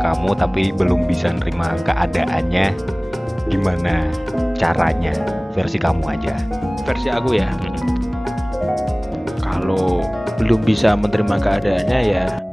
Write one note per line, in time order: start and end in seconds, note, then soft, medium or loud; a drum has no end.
0.00 0.18 A#1 loud
0.00 5.34 G#3 medium
0.00 1.02 A#3 medium
0.00 0.13 C4 loud
0.00 1.27 D#4 medium
0.00 5.34 D#4 medium
0.00 5.34 A#4 medium
0.00 5.34 C5 loud
0.00 0.63 G#5 loud
0.00 muted conga medium
0.13 0.38 C4 loud
0.13 kick medium
0.13 shaker medium
0.27 0.34 A#2 loud
0.27 cross-stick medium
0.27 djembe slap medium
0.27 djembe tone medium
0.27 shaker medium
0.38 1.77 C4 loud
0.38 kick loud
0.38 muted conga soft
0.38 shaker soft
0.63 mid tom medium
0.63 djembe tone medium
0.63 djembe bass loud
0.63 shaker medium
0.77 1.14 A#1 medium
0.77 shaker medium
0.88 3.22 G#3 loud
0.88 kick loud
0.88 muted conga soft
0.88 shaker soft
1.02 1.13 A#3 medium
1.02 djembe tone medium
1.12 1.22 F2 medium
1.12 1.88 A#3 medium
1.12 mid tom medium
1.12 high conga medium
1.12 shaker medium
1.27 1.41 A#2 medium
1.27 2.52 D#4 loud
1.27 cross-stick medium
1.27 muted conga soft
1.27 shaker soft
1.37 kick loud
1.37 high conga loud
1.37 djembe tone medium
1.37 shaker soft
1.52 1.81 F2 loud
1.52 3.04 F4 medium
1.52 mid tom medium
1.52 djembe slap loud
1.52 high conga loud
1.63 3.00 G#4 medium
1.63 2.29 D#5 loud
1.63 muted conga medium
1.63 shaker medium
1.77 2.13 C4 medium
1.77 djembe tone medium
1.77 low conga medium
1.77 shaker medium
1.88 2.18 A#1 medium
1.88 2.27 A#3 loud
1.88 kick loud
1.88 high conga loud
1.88 shaker soft
2.02 djembe slap medium
2.02 muted conga medium
2.13 3.13 C4 loud
2.13 shaker medium
2.27 2.34 A#2 loud
2.27 2.38 A#3 medium
2.27 2.63 C5 loud
2.27 cross-stick medium
2.27 djembe slap medium
2.27 high conga medium
2.27 djembe tone medium
2.27 shaker medium
2.38 2.77 A#3 medium
2.38 kick loud
2.38 muted conga soft
2.38 shaker soft
2.52 3.87 D#4 medium
2.63 5.09 C5 loud
2.63 mid tom medium
2.63 djembe tone medium
2.63 high conga medium
2.63 djembe bass medium
2.63 shaker medium
2.77 2.90 A#1 medium
2.77 2.87 A#3 medium
2.77 shaker medium
2.88 2.97 F2 medium
2.88 3.02 A#3 loud
2.88 kick loud
2.88 cross-stick medium
2.88 muted conga soft
2.88 high conga medium
2.88 shaker soft
3.03 4.02 A#3 medium
3.03 djembe tone medium
3.13 3.56 A#2 loud
3.13 3.38 C4 loud
3.13 cross-stick medium
3.13 mid tom medium
3.13 djembe slap loud
3.13 djembe tone medium
3.13 shaker medium
3.27 muted conga soft
3.27 djembe bass medium
3.27 shaker soft
3.38 4.12 C4 loud
3.38 kick loud
3.38 shaker soft
3.52 mid tom loud
3.52 djembe slap loud
3.62 3.80 A#1 medium
3.62 muted conga medium
3.62 djembe tone medium
3.62 shaker medium
3.76 low conga medium
3.76 shaker soft
3.87 4.18 A#1 loud
3.87 5.26 D#4 medium
3.87 kick loud
3.87 high conga medium
3.87 shaker soft
4.02 5.02 A#3 medium
4.02 muted conga medium
4.12 4.37 C4 loud
4.12 kick medium
4.12 low conga medium
4.12 shaker medium
4.26 4.34 A#2 loud
4.26 cross-stick medium
4.26 djembe slap medium
4.26 high conga medium
4.26 djembe tone medium
4.26 shaker soft
4.37 6.19 C4 loud
4.37 kick loud
4.37 muted conga soft
4.37 shaker soft
4.62 mid tom medium
4.62 djembe tone medium
4.62 high conga medium
4.62 djembe bass loud
4.62 shaker medium
4.77 5.14 A#1 medium
4.77 low conga medium
4.77 shaker medium
4.87 5.93 G#3 medium
4.87 kick loud
4.87 muted conga medium
4.87 shaker soft
5.02 5.12 A#3 medium
5.02 djembe tone medium
5.12 5.22 F2 medium
5.12 5.87 A#3 medium
5.12 5.36 D#5 medium
5.12 mid tom medium
5.12 high conga medium
5.12 shaker medium
5.27 5.38 A#1 medium
5.27 6.52 D#4 loud
5.27 cross-stick medium
5.27 muted conga soft
5.27 shaker soft
5.63 high tom medium
5.77 mid tom medium
5.87 6.18 A#1 loud
5.87 6.60 G#3 medium
5.87 6.27 A#3 loud
5.87 12.39 A#3 medium
5.87 6.60 C#4 medium
5.87 12.39 F4 medium
5.87 6.60 F4 medium
5.87 6.60 A#4 medium
5.87 9.84 A#4 medium
5.87 12.39 C#5 loud
5.87 6.65 F5 loud
5.87 kick loud
5.87 sub drop medium
5.87 high conga loud
5.87 shaker medium
6.01 muted conga medium
6.01 djembe slap medium
6.01 djembe tone medium
6.01 shaker soft
6.13 7.13 C#4 loud
6.27 6.33 A#2 loud
6.27 6.38 A#3 medium
6.27 cross-stick loud
6.27 djembe slap medium
6.27 djembe tone medium
6.27 high conga medium
6.27 shaker medium
6.38 6.77 A#3 medium
6.38 kick loud
6.38 muted conga soft
6.38 shaker medium
6.52 7.88 D#4 medium
6.52 djembe tone medium
6.52 shaker soft
6.62 7.60 G#3 medium
6.62 7.60 C#4 medium
6.62 7.60 F4 medium
6.62 7.60 A#4 loud
6.62 6.90 G#5 loud
6.62 mid tom medium
6.62 djembe tone loud
6.62 high conga medium
6.62 djembe bass medium
6.77 6.89 C#2 medium
6.77 6.87 A#3 medium
6.77 shaker medium
6.87 6.97 F2 medium
6.87 7.02 A#3 loud
6.87 7.37 A#5 loud
6.87 kick loud
6.87 cross-stick loud
6.87 muted conga medium
6.87 high conga medium
6.87 shaker medium
7.02 8.02 A#3 medium
7.02 shaker soft
7.12 7.56 A#2 loud
7.12 7.38 C#4 loud
7.12 cross-stick medium
7.12 mid tom medium
7.12 djembe slap loud
7.27 muted conga soft
7.27 djembe bass loud
7.27 shaker medium
7.38 8.12 C#4 loud
7.38 7.84 G#5 loud
7.38 kick loud
7.38 shaker medium
7.51 mid tom loud
7.51 djembe slap loud
7.51 djembe tone medium
7.51 shaker soft
7.62 7.79 A#1 medium
7.62 7.80 G#3 medium
7.62 7.80 C#4 medium
7.62 7.80 F4 medium
7.62 7.80 A#4 medium
7.62 muted conga medium
7.77 low conga loud
7.77 shaker medium
7.87 8.18 A#1 loud
7.87 8.60 G#3 medium
7.87 8.60 C#4 medium
7.87 9.27 D#4 medium
7.87 8.60 F4 medium
7.87 8.60 A#4 loud
7.87 7.94 G#5 loud
7.87 kick loud
7.87 high conga loud
7.87 shaker medium
8.02 9.02 A#3 medium
8.02 muted conga medium
8.02 djembe tone medium
8.02 shaker soft
8.13 8.37 C#4 loud
8.13 9.09 F5 loud
8.13 kick medium
8.27 8.34 A#2 loud
8.27 cross-stick loud
8.27 djembe slap medium
8.27 shaker medium
8.38 9.78 C#4 loud
8.38 kick loud
8.38 muted conga soft
8.38 shaker medium
8.52 djembe tone medium
8.52 shaker soft
8.62 9.60 G#3 loud
8.62 9.60 C#4 medium
8.62 9.60 F4 medium
8.62 9.60 A#4 loud
8.62 mid tom medium
8.62 djembe tone loud
8.62 djembe bass loud
8.77 9.14 C#2 medium
8.77 shaker medium
8.87 11.22 G#3 loud
8.87 kick loud
8.87 muted conga medium
8.87 shaker medium
9.03 9.13 A#3 medium
9.03 shaker soft
9.12 9.21 F2 medium
9.12 9.88 A#3 medium
9.12 mid tom medium
9.12 high conga medium
9.27 9.41 A#2 medium
9.27 10.52 D#4 loud
9.27 cross-stick medium
9.27 muted conga soft
9.27 djembe tone medium
9.27 shaker medium
9.37 kick loud
9.37 high conga loud
9.37 shaker medium
9.52 9.81 F2 loud
9.52 11.04 F4 medium
9.52 mid tom loud
9.52 djembe slap loud
9.52 high conga loud
9.52 shaker soft
9.62 9.80 G#3 medium
9.62 9.80 C#4 medium
9.62 9.80 F4 medium
9.62 11.00 G#4 medium
9.62 9.80 A#4 medium
9.62 muted conga medium
9.77 10.13 C#4 medium
9.77 low conga loud
9.77 shaker medium
9.87 10.18 A#1 loud
9.87 10.60 G#3 medium
9.87 10.27 A#3 loud
9.87 10.60 C#4 medium
9.87 10.60 F4 medium
9.87 12.39 G#4 medium
9.87 10.60 A#4 medium
9.87 kick loud
9.87 high conga loud
9.87 shaker medium
10.02 djembe slap medium
10.02 muted conga soft
10.02 djembe tone medium
10.02 shaker soft
10.12 11.12 C#4 loud
10.12 10.59 D#5 loud
10.26 10.34 A#2 loud
10.26 10.37 A#3 medium
10.26 cross-stick loud
10.26 djembe slap medium
10.26 djembe tone medium
10.26 high conga medium
10.26 shaker medium
10.38 10.77 A#3 medium
10.38 kick loud
10.38 muted conga soft
10.38 shaker medium
10.52 11.87 D#4 medium
10.52 djembe tone loud
10.52 shaker soft
10.62 11.60 G#3 loud
10.62 11.60 C#4 medium
10.62 11.60 F4 medium
10.62 11.60 A#4 loud
10.62 mid tom medium
10.62 high conga medium
10.62 djembe tone loud
10.62 djembe bass medium
10.77 10.89 C#2 medium
10.77 10.87 A#3 medium
10.77 shaker medium
10.87 10.97 F2 medium
10.87 11.02 A#3 loud
10.87 10.93 G#5 medium
10.87 kick loud
10.87 cross-stick loud
10.87 muted conga soft
10.87 high conga medium
10.87 shaker medium
10.92 11.89 F5 medium
11.02 12.02 A#3 medium
11.02 shaker soft
11.13 11.56 A#2 loud
11.13 11.37 C#4 loud
11.13 cross-stick medium
11.13 mid tom medium
11.13 djembe slap loud
11.27 muted conga soft
11.27 djembe bass medium
11.27 shaker medium
11.37 12.12 C#4 loud
11.37 kick loud
11.37 shaker medium
11.51 mid tom medium
11.51 djembe slap loud
11.51 djembe tone loud
11.51 shaker soft
11.62 11.80 A#1 medium
11.62 11.80 G#3 medium
11.62 11.80 C#4 medium
11.62 11.80 F4 medium
11.62 11.80 A#4 medium
11.62 muted conga medium
11.77 low conga medium
11.77 shaker medium
11.87 12.18 A#1 loud
11.87 12.39 G#3 medium
11.87 12.39 C#4 medium
11.87 12.39 D#4 medium
11.87 12.39 F4 medium
11.87 12.39 A#4 medium
11.87 12.12 G#5 loud
11.87 kick loud
11.87 high conga loud
11.87 shaker medium
12.02 12.39 A#3 medium
12.02 muted conga medium
12.02 djembe tone medium
12.02 shaker soft
12.13 12.38 C#4 loud
12.13 12.39 G#5 loud
12.13 kick medium
12.27 12.34 A#2 loud
12.27 cross-stick medium
12.27 djembe slap medium
12.27 shaker medium